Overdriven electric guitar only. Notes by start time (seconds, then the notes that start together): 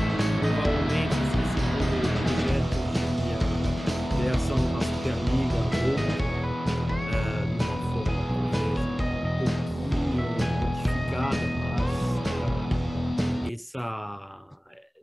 Already playing: E3 C#4 E4
0.00 A3
0.19 A2 E3 A3 C#4 E4
0.42 A3 C#4 E4
0.63 E2 B2 E3 G#3 B3 E4
0.86 E3 G#3 B3 E4
1.10 E3 G#3 B3 E4
1.32 E2 B2 E3 G#3 B3 E4
1.55 E3 G#3 B3 E4
1.79 E3 G#3 B3 E4
2.02 E2 B2 E3 G#3 B3 E4
2.25 E3 G#3 B3 E4
2.48 E2 B2 E3 G#3 B3 E4
2.94 E3 G#3 B3 E4
3.41 E2 B2 E3 G#3 B3 E4
3.63 E3 G#3 B3 E4
3.87 E3 G#3 B3 E4
4.33 E2 B2 E3 G#3 B3 E4
4.80 E3 G#3 B3 E4
5.25 E2 B2 E3 G#3 B3 E4
5.48 E3 G#3 B3 E4
5.71 E3 G#3 B3 E4
6.18 E2 B2 E3 G#3 B3 G#4
8.06 E2 B2 E3 G#3 B3 G#4
9.91 E2 B2 E3 G#3 B3 G#4
11.77 E2 B2 E3 G#3 B3 G#4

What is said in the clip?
provavelmente, assim, esse pro projeto de uh, criação de uma Superliga volte uh, numa forma talvez um, um pouquinho modificada, mas essa